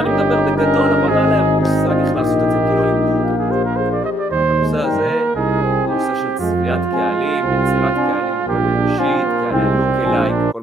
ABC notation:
X:1
M:4/4
L:1/16
Q:1/4=115
K:Eb
V:1 name="Cornet"
e4 e4 e4 e4 | e8 f6 z2 | z4 g4 z4 g4 | z4 a4 z4 a4 |
z4 a4 g4 a4 |]
V:2 name="Trumpet"
G4 B4 A4 E2 F2 | G8- G A c B c d e d | c3 z B4 A4 G4 | F16 |
G4 F4 C6 D2 |]
V:3 name="French horn"
_D4 D4 C4 C2 =D2 | E4 G2 E2 F2 G2 A2 G2 | z4 E4 z4 E4 | z4 C4 z4 C4 |
z4 D4 E4 D4 |]
V:4 name="Trombone"
B,2 E2 _D4 C2 E2 C4 | B,12- B,2 z2 | G,2 A,2 G,2 B,2 E2 C6 | A,2 G,2 A,4 C4 D2 C2 |
B,2 D2 C2 B,2 A,2 G,2 A,2 B,2 |]
V:5 name="Tuba" clef=bass
G,,,8 A,,,8 | B,,,12- B,,,2 z2 | E,,4 z4 C,,4 z4 | F,,4 z4 C,,4 z4 |
B,,,4 z4 C,,4 B,,,4 |]